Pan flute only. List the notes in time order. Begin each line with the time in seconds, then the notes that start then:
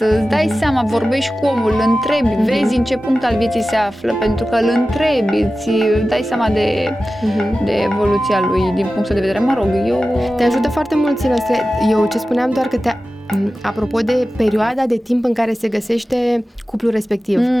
0.02 F5
0.11 D5
0.38 D5
0.65 E5
0.90 D5
1.18 E5
1.45 G5
1.71 G5
2.25 E5
2.51 C5
3.30 C5
4.10 F5
4.36 D5
4.62 E5
4.88 F5
5.16 E5
5.42 D5
5.67 A4
5.95 A4
6.22 C5
6.47 D5
6.74 D5
7.01 E5
7.27 D5
7.53 E5
7.80 G5
8.06 G5
8.59 E5
8.84 C5
9.11 A4
9.39 C5
9.64 C5
9.90 D5
10.15 E5
10.43 F5
11.20 E5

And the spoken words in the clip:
îți dai seama, vorbești cu omul, îl întrebi, vezi în ce punct al vieții se află, pentru că îl întrebi, îți dai seama de, de evoluția lui din punctul de vedere. Mă rog, eu... uh, Te ajută foarte mult sinastre. Eu ce spuneam doar că te m, apropo de perioada de timp în care se găsește cuplul respectiv, Mm.